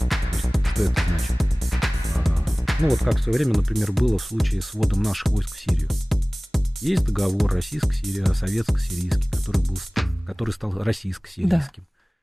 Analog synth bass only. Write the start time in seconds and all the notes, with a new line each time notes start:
0.01 B1
0.22 B1
0.33 A1
0.44 B1
0.65 B1
0.76 B1
0.86 B1
1.08 B1
1.19 B1
1.29 B1
1.51 B1
1.61 B1
1.72 B1
1.94 B1
2.04 A1
2.15 B1
2.36 C#2
2.47 B1
2.58 B1
2.79 B1
2.90 B1
3.01 B1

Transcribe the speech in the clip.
То есть, что это значит? Э, ну, вот как в свое время, например, было в случае с вводом наших войск в Сирию. Есть договор российско-сирийский, советско-сирийский, который, был, который стал российско-сирийским.